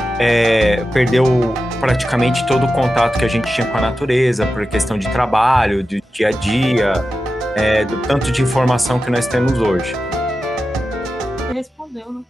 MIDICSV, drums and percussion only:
0, 0, Header, 1, 4, 480
1, 0, Start_track
1, 0, Tempo, 633580
1, 945, Time_signature, 4, 2, 24, 8
1, 8731, End_track
2, 0, Start_track
2, 0, Title_t, "Pandeiro"
2, 112, Note_on_c, 9, 54, 33
2, 188, Note_off_c, 9, 54, 0
2, 218, Note_on_c, 9, 54, 61
2, 293, Note_off_c, 9, 54, 0
2, 337, Note_on_c, 9, 54, 65
2, 412, Note_off_c, 9, 54, 0
2, 463, Note_on_c, 9, 54, 78
2, 539, Note_off_c, 9, 54, 0
2, 591, Note_on_c, 9, 54, 34
2, 666, Note_off_c, 9, 54, 0
2, 697, Note_on_c, 9, 54, 63
2, 773, Note_off_c, 9, 54, 0
2, 810, Note_on_c, 9, 54, 72
2, 886, Note_off_c, 9, 54, 0
2, 947, Note_on_c, 9, 54, 81
2, 1023, Note_off_c, 9, 54, 0
2, 1077, Note_on_c, 9, 54, 33
2, 1153, Note_off_c, 9, 54, 0
2, 1180, Note_on_c, 9, 54, 60
2, 1256, Note_off_c, 9, 54, 0
2, 1297, Note_on_c, 9, 54, 69
2, 1373, Note_off_c, 9, 54, 0
2, 1429, Note_on_c, 9, 54, 81
2, 1505, Note_off_c, 9, 54, 0
2, 1553, Note_on_c, 9, 54, 34
2, 1629, Note_off_c, 9, 54, 0
2, 1662, Note_on_c, 9, 54, 59
2, 1737, Note_off_c, 9, 54, 0
2, 1773, Note_on_c, 9, 54, 65
2, 1849, Note_off_c, 9, 54, 0
2, 1906, Note_on_c, 9, 54, 75
2, 1982, Note_off_c, 9, 54, 0
2, 2031, Note_on_c, 9, 54, 31
2, 2107, Note_off_c, 9, 54, 0
2, 2139, Note_on_c, 9, 54, 62
2, 2214, Note_off_c, 9, 54, 0
2, 2255, Note_on_c, 9, 54, 65
2, 2331, Note_off_c, 9, 54, 0
2, 2387, Note_on_c, 9, 54, 83
2, 2463, Note_off_c, 9, 54, 0
2, 2515, Note_on_c, 9, 54, 35
2, 2591, Note_off_c, 9, 54, 0
2, 2619, Note_on_c, 9, 54, 60
2, 2695, Note_off_c, 9, 54, 0
2, 2736, Note_on_c, 9, 54, 69
2, 2811, Note_off_c, 9, 54, 0
2, 4788, Note_on_c, 9, 54, 79
2, 4864, Note_off_c, 9, 54, 0
2, 4913, Note_on_c, 9, 54, 32
2, 4989, Note_off_c, 9, 54, 0
2, 5020, Note_on_c, 9, 54, 57
2, 5096, Note_off_c, 9, 54, 0
2, 5130, Note_on_c, 9, 54, 66
2, 5206, Note_off_c, 9, 54, 0
2, 5263, Note_on_c, 9, 54, 77
2, 5339, Note_off_c, 9, 54, 0
2, 5390, Note_on_c, 9, 54, 32
2, 5465, Note_off_c, 9, 54, 0
2, 5499, Note_on_c, 9, 54, 59
2, 5575, Note_off_c, 9, 54, 0
2, 5611, Note_on_c, 9, 54, 66
2, 5687, Note_off_c, 9, 54, 0
2, 5743, Note_on_c, 9, 54, 78
2, 5819, Note_off_c, 9, 54, 0
2, 5868, Note_on_c, 9, 54, 31
2, 5944, Note_off_c, 9, 54, 0
2, 5975, Note_on_c, 9, 54, 62
2, 6051, Note_off_c, 9, 54, 0
2, 6088, Note_on_c, 9, 54, 66
2, 6164, Note_off_c, 9, 54, 0
2, 6222, Note_on_c, 9, 54, 78
2, 6298, Note_off_c, 9, 54, 0
2, 6353, Note_on_c, 9, 54, 34
2, 6428, Note_off_c, 9, 54, 0
2, 6462, Note_on_c, 9, 54, 57
2, 6538, Note_off_c, 9, 54, 0
2, 6574, Note_on_c, 9, 54, 64
2, 6649, Note_off_c, 9, 54, 0
2, 6707, Note_on_c, 9, 54, 83
2, 6783, Note_off_c, 9, 54, 0
2, 6834, Note_on_c, 9, 54, 32
2, 6910, Note_off_c, 9, 54, 0
2, 6937, Note_on_c, 9, 54, 60
2, 7013, Note_off_c, 9, 54, 0
2, 7050, Note_on_c, 9, 54, 68
2, 7125, Note_off_c, 9, 54, 0
2, 7182, Note_on_c, 9, 54, 79
2, 7258, Note_off_c, 9, 54, 0
2, 7309, Note_on_c, 9, 54, 34
2, 7385, Note_off_c, 9, 54, 0
2, 7420, Note_on_c, 9, 54, 59
2, 7496, Note_off_c, 9, 54, 0
2, 7530, Note_on_c, 9, 54, 67
2, 7605, Note_off_c, 9, 54, 0
2, 7668, Note_on_c, 9, 54, 80
2, 7744, Note_off_c, 9, 54, 0
2, 7791, Note_on_c, 9, 54, 31
2, 7867, Note_off_c, 9, 54, 0
2, 7900, Note_on_c, 9, 54, 58
2, 7975, Note_off_c, 9, 54, 0
2, 8012, Note_on_c, 9, 54, 67
2, 8088, Note_off_c, 9, 54, 0
2, 8142, Note_on_c, 9, 54, 78
2, 8218, Note_off_c, 9, 54, 0
2, 8266, Note_on_c, 9, 54, 34
2, 8342, Note_off_c, 9, 54, 0
2, 8372, Note_on_c, 9, 54, 61
2, 8448, Note_off_c, 9, 54, 0
2, 8486, Note_on_c, 9, 54, 67
2, 8562, Note_off_c, 9, 54, 0
2, 8621, Note_on_c, 9, 54, 75
2, 8697, Note_off_c, 9, 54, 0
2, 8731, End_track
3, 0, Start_track
3, 0, Title_t, "Tamborim"
3, 337, Note_on_c, 9, 60, 82
3, 412, Note_off_c, 9, 60, 0
3, 463, Note_on_c, 9, 60, 77
3, 539, Note_off_c, 9, 60, 0
3, 810, Note_on_c, 9, 60, 81
3, 886, Note_off_c, 9, 60, 0
3, 1077, Note_on_c, 9, 60, 82
3, 1153, Note_off_c, 9, 60, 0
3, 1180, Note_on_c, 9, 60, 93
3, 1256, Note_off_c, 9, 60, 0
3, 1553, Note_on_c, 9, 60, 82
3, 1629, Note_off_c, 9, 60, 0
3, 1662, Note_on_c, 9, 60, 85
3, 1737, Note_off_c, 9, 60, 0
3, 1906, Note_on_c, 9, 60, 80
3, 1982, Note_off_c, 9, 60, 0
3, 2255, Note_on_c, 9, 60, 82
3, 2331, Note_off_c, 9, 60, 0
3, 2387, Note_on_c, 9, 60, 84
3, 2463, Note_off_c, 9, 60, 0
3, 2736, Note_on_c, 9, 60, 82
3, 2811, Note_off_c, 9, 60, 0
3, 4913, Note_on_c, 9, 60, 77
3, 4989, Note_off_c, 9, 60, 0
3, 5020, Note_on_c, 9, 60, 87
3, 5096, Note_off_c, 9, 60, 0
3, 5390, Note_on_c, 9, 60, 75
3, 5465, Note_off_c, 9, 60, 0
3, 5499, Note_on_c, 9, 60, 79
3, 5575, Note_off_c, 9, 60, 0
3, 5743, Note_on_c, 9, 60, 71
3, 5819, Note_off_c, 9, 60, 0
3, 6088, Note_on_c, 9, 60, 82
3, 6164, Note_off_c, 9, 60, 0
3, 6222, Note_on_c, 9, 60, 75
3, 6298, Note_off_c, 9, 60, 0
3, 6574, Note_on_c, 9, 60, 83
3, 6649, Note_off_c, 9, 60, 0
3, 6834, Note_on_c, 9, 60, 76
3, 6910, Note_off_c, 9, 60, 0
3, 6937, Note_on_c, 9, 60, 80
3, 7013, Note_off_c, 9, 60, 0
3, 7309, Note_on_c, 9, 60, 84
3, 7385, Note_off_c, 9, 60, 0
3, 7420, Note_on_c, 9, 60, 77
3, 7496, Note_off_c, 9, 60, 0
3, 7668, Note_on_c, 9, 60, 81
3, 7744, Note_off_c, 9, 60, 0
3, 8012, Note_on_c, 9, 60, 82
3, 8088, Note_off_c, 9, 60, 0
3, 8142, Note_on_c, 9, 60, 84
3, 8218, Note_off_c, 9, 60, 0
3, 8486, Note_on_c, 9, 60, 78
3, 8562, Note_off_c, 9, 60, 0
3, 8731, End_track
4, 0, Start_track
4, 0, Title_t, "Drums"
4, 112, Note_on_c, 9, 82, 32
4, 188, Note_off_c, 9, 82, 0
4, 337, Note_on_c, 9, 82, 81
4, 337, Note_on_c, 9, 87, 37
4, 412, Note_off_c, 9, 82, 0
4, 412, Note_off_c, 9, 87, 0
4, 463, Note_on_c, 9, 82, 83
4, 463, Note_on_c, 9, 87, 105
4, 539, Note_off_c, 9, 82, 0
4, 539, Note_off_c, 9, 87, 0
4, 591, Note_on_c, 9, 82, 35
4, 666, Note_off_c, 9, 82, 0
4, 810, Note_on_c, 9, 82, 85
4, 810, Note_on_c, 9, 87, 34
4, 886, Note_off_c, 9, 82, 0
4, 886, Note_off_c, 9, 87, 0
4, 947, Note_on_c, 9, 82, 82
4, 947, Note_on_c, 9, 87, 62
4, 1023, Note_off_c, 9, 82, 0
4, 1023, Note_off_c, 9, 87, 0
4, 1077, Note_on_c, 9, 82, 35
4, 1153, Note_off_c, 9, 82, 0
4, 1297, Note_on_c, 9, 82, 81
4, 1297, Note_on_c, 9, 87, 32
4, 1373, Note_off_c, 9, 82, 0
4, 1373, Note_off_c, 9, 87, 0
4, 1429, Note_on_c, 9, 82, 82
4, 1429, Note_on_c, 9, 87, 105
4, 1505, Note_off_c, 9, 82, 0
4, 1505, Note_off_c, 9, 87, 0
4, 1553, Note_on_c, 9, 82, 34
4, 1629, Note_off_c, 9, 82, 0
4, 1773, Note_on_c, 9, 82, 77
4, 1773, Note_on_c, 9, 87, 34
4, 1849, Note_off_c, 9, 82, 0
4, 1849, Note_off_c, 9, 87, 0
4, 1906, Note_on_c, 9, 82, 83
4, 1906, Note_on_c, 9, 87, 56
4, 1982, Note_off_c, 9, 82, 0
4, 1982, Note_off_c, 9, 87, 0
4, 2031, Note_on_c, 9, 82, 33
4, 2107, Note_off_c, 9, 82, 0
4, 2255, Note_on_c, 9, 82, 87
4, 2255, Note_on_c, 9, 87, 36
4, 2331, Note_off_c, 9, 82, 0
4, 2331, Note_off_c, 9, 87, 0
4, 2387, Note_on_c, 9, 82, 81
4, 2387, Note_on_c, 9, 87, 100
4, 2463, Note_off_c, 9, 82, 0
4, 2463, Note_off_c, 9, 87, 0
4, 2515, Note_on_c, 9, 82, 35
4, 2591, Note_off_c, 9, 82, 0
4, 2736, Note_on_c, 9, 82, 77
4, 2736, Note_on_c, 9, 87, 34
4, 2811, Note_off_c, 9, 82, 0
4, 2811, Note_off_c, 9, 87, 0
4, 2867, Note_on_c, 9, 87, 105
4, 2943, Note_off_c, 9, 87, 0
4, 3348, Note_on_c, 9, 87, 98
4, 3424, Note_off_c, 9, 87, 0
4, 3583, Note_on_c, 9, 87, 104
4, 3658, Note_off_c, 9, 87, 0
4, 3831, Note_on_c, 9, 87, 90
4, 3906, Note_off_c, 9, 87, 0
4, 4788, Note_on_c, 9, 82, 73
4, 4788, Note_on_c, 9, 87, 58
4, 4864, Note_off_c, 9, 82, 0
4, 4864, Note_off_c, 9, 87, 0
4, 4913, Note_on_c, 9, 82, 35
4, 4989, Note_off_c, 9, 82, 0
4, 5130, Note_on_c, 9, 82, 80
4, 5130, Note_on_c, 9, 87, 34
4, 5206, Note_off_c, 9, 82, 0
4, 5206, Note_off_c, 9, 87, 0
4, 5263, Note_on_c, 9, 82, 77
4, 5263, Note_on_c, 9, 87, 98
4, 5339, Note_off_c, 9, 82, 0
4, 5339, Note_off_c, 9, 87, 0
4, 5390, Note_on_c, 9, 82, 33
4, 5465, Note_off_c, 9, 82, 0
4, 5611, Note_on_c, 9, 82, 78
4, 5611, Note_on_c, 9, 87, 32
4, 5687, Note_off_c, 9, 82, 0
4, 5687, Note_off_c, 9, 87, 0
4, 5743, Note_on_c, 9, 82, 76
4, 5743, Note_on_c, 9, 87, 52
4, 5819, Note_off_c, 9, 82, 0
4, 5819, Note_off_c, 9, 87, 0
4, 5868, Note_on_c, 9, 82, 30
4, 5944, Note_off_c, 9, 82, 0
4, 6088, Note_on_c, 9, 82, 77
4, 6088, Note_on_c, 9, 87, 32
4, 6164, Note_off_c, 9, 82, 0
4, 6164, Note_off_c, 9, 87, 0
4, 6222, Note_on_c, 9, 82, 81
4, 6222, Note_on_c, 9, 87, 99
4, 6298, Note_off_c, 9, 82, 0
4, 6298, Note_off_c, 9, 87, 0
4, 6353, Note_on_c, 9, 82, 35
4, 6428, Note_off_c, 9, 82, 0
4, 6462, Note_on_c, 9, 82, 68
4, 6538, Note_off_c, 9, 82, 0
4, 6574, Note_on_c, 9, 82, 76
4, 6574, Note_on_c, 9, 87, 34
4, 6649, Note_off_c, 9, 82, 0
4, 6649, Note_off_c, 9, 87, 0
4, 6707, Note_on_c, 9, 82, 80
4, 6707, Note_on_c, 9, 87, 57
4, 6783, Note_off_c, 9, 82, 0
4, 6783, Note_off_c, 9, 87, 0
4, 6834, Note_on_c, 9, 82, 33
4, 6910, Note_off_c, 9, 82, 0
4, 6937, Note_on_c, 9, 82, 77
4, 7013, Note_off_c, 9, 82, 0
4, 7050, Note_on_c, 9, 82, 81
4, 7050, Note_on_c, 9, 87, 34
4, 7125, Note_off_c, 9, 82, 0
4, 7125, Note_off_c, 9, 87, 0
4, 7182, Note_on_c, 9, 82, 80
4, 7182, Note_on_c, 9, 87, 101
4, 7258, Note_off_c, 9, 82, 0
4, 7258, Note_off_c, 9, 87, 0
4, 7309, Note_on_c, 9, 82, 34
4, 7385, Note_off_c, 9, 82, 0
4, 7530, Note_on_c, 9, 82, 73
4, 7530, Note_on_c, 9, 87, 33
4, 7605, Note_off_c, 9, 82, 0
4, 7605, Note_off_c, 9, 87, 0
4, 7668, Note_on_c, 9, 82, 78
4, 7668, Note_on_c, 9, 87, 52
4, 7744, Note_off_c, 9, 82, 0
4, 7744, Note_off_c, 9, 87, 0
4, 7791, Note_on_c, 9, 82, 34
4, 7867, Note_off_c, 9, 82, 0
4, 8012, Note_on_c, 9, 82, 79
4, 8012, Note_on_c, 9, 87, 36
4, 8088, Note_off_c, 9, 82, 0
4, 8088, Note_off_c, 9, 87, 0
4, 8142, Note_on_c, 9, 82, 77
4, 8142, Note_on_c, 9, 87, 102
4, 8218, Note_off_c, 9, 82, 0
4, 8218, Note_off_c, 9, 87, 0
4, 8266, Note_on_c, 9, 82, 33
4, 8342, Note_off_c, 9, 82, 0
4, 8372, Note_on_c, 9, 82, 76
4, 8448, Note_off_c, 9, 82, 0
4, 8486, Note_on_c, 9, 82, 82
4, 8486, Note_on_c, 9, 87, 35
4, 8562, Note_off_c, 9, 82, 0
4, 8562, Note_off_c, 9, 87, 0
4, 8621, Note_on_c, 9, 82, 80
4, 8621, Note_on_c, 9, 87, 59
4, 8697, Note_off_c, 9, 82, 0
4, 8697, Note_off_c, 9, 87, 0
4, 8731, End_track
0, 0, End_of_file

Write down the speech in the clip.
é, perdeu praticamente todo o contato que a gente tinha com a natureza, por questão de trabalho, de dia a dia, é, do tanto de informação que nós temos hoje. Você respondeu, né?